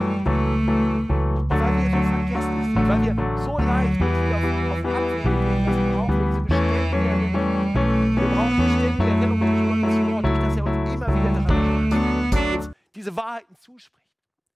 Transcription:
Already playing: F#2 E3 F#3 G3 A3
0.26 C#2 E3 F#3 A3
0.68 E3 F#3 A3
1.09 C#2 E3 F#3 A3
1.51 D2 D3 F#3 A3
1.93 D3 F#3 A3
2.35 D3 F#3 A3
2.75 A1 D3 F#3 A3
3.18 D3 F#3 A3
3.58 D2 D3 F#3 A3
4.00 E2 E3 G3 B3
4.43 E3 G3 B3
4.84 E3 G3 B3
5.24 B1 E3 G3 B3
5.67 E3 G3 B3
6.08 D2 E3 G3 B3
6.49 E2 E3 A3 C#4
6.92 E3 F#3 A3 C#4
7.34 E3 G3 A3 C#4
7.75 B1 E3 A3 C#4
8.17 E3 A3 B3 C#4
8.58 E2 E3 A3 C#4
8.99 F#2 F#3 A3 E4
9.41 F#3 A3 E4
9.83 F#3 A3 E4
10.24 C#2 F#3 A3 E4
10.66 F#3 A3 E4
11.07 C#2 F#3 G3 A3 E4
11.49 D2 F#3 A3 D4, kick, crash
11.91 F#3 A3 B3 D4, closed hi-hat
12.32 F#3 A3 D4, kick, closed hi-hat

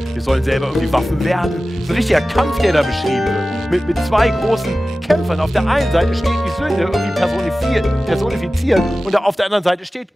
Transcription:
Already playing: D2 A#3 A#4 D5
0.06 cowbell, short guiro
0.28 D2 G3 G4 A#4, cowbell, short guiro
0.51 C2, cowbell, long guiro, claves
0.74 C2 E3 E4 E5, cowbell, high bongo
0.97 G3 G4 A#4, cowbell, low bongo, short guiro, claves
1.08 C2
1.20 low bongo, short guiro
1.43 F2 F3 F4 F5, cowbell, long guiro
1.77 C2
1.89 A3 A4 C5, cowbell, short guiro, claves
2.12 E2, cowbell, short guiro
2.16 A#3 D5
2.34 D#2 A#3 A#4 C#5, cowbell, long guiro
2.57 D#2 A#3 C#4 A#4 C#5 F5, claves
2.81 D#4 G5, cowbell, short guiro
2.92 F2
3.04 G3 D4 G4 G5, cowbell, short guiro
3.26 G2, cowbell, long guiro, claves
3.50 A#3 A#4 D5
3.60 D2
3.72 cowbell, short guiro
3.94 D2 A#3 D4 A#4 C5 F5, cowbell, short guiro
4.17 C2 C4 E5, cowbell, long guiro, claves
4.40 C2 G3 G4 G5, cowbell
4.64 G3 A#3 A#4 C5, cowbell, short guiro, claves
4.74 E2
4.87 short guiro
5.09 F2 F3 F4 F5, cowbell, long guiro
5.43 C2
5.55 A3 A4 C5, cowbell, short guiro, claves
5.77 C2 A#3 D#5, cowbell, short guiro
6.00 D#2 A#3 A#4 C#5, cowbell, long guiro
6.23 D#2 A#3 A#4 C#5, claves
6.46 cowbell, short guiro
6.58 F2
6.70 G3 G4 G5, cowbell, short guiro
6.92 G2 D4 F5, cowbell, long guiro, claves
7.16 A#3 A#4 D5
7.27 D2
7.38 cowbell, short guiro
7.61 C#2 A#3 C4 A#4 C5 E5, cowbell, short guiro
7.84 C2, cowbell, long guiro, claves
8.07 C2 G3 G4 G5, cowbell
8.30 D2 A#3 A#4 C5, cowbell, short guiro, claves
8.53 E2, short guiro
8.76 F1 F3 C4 F4 A4 C5 F5 A5, low bongo, long guiro, claves

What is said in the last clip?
Wir sollen selber irgendwie Waffen werden. Das ist ein richtiger Kampf, der da beschrieben wird. Mit, mit zwei großen Kämpfern. Auf der einen Seite steht die Sünde irgendwie personifiziert und auf der anderen Seite steht